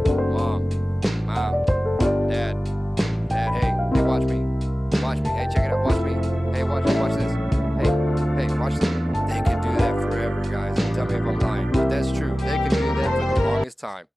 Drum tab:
HH |xxxxxx|xxxxxx|xxxxxx|xxxxxx|
SD |---o--|---o--|---o--|---o--|
BD |o----o|o----o|o----o|o----o|

HH |xxxxxx|xxxxxx|xxxxxx|
SD |---o--|---o--|---o--|
BD |o----o|o----o|o----o|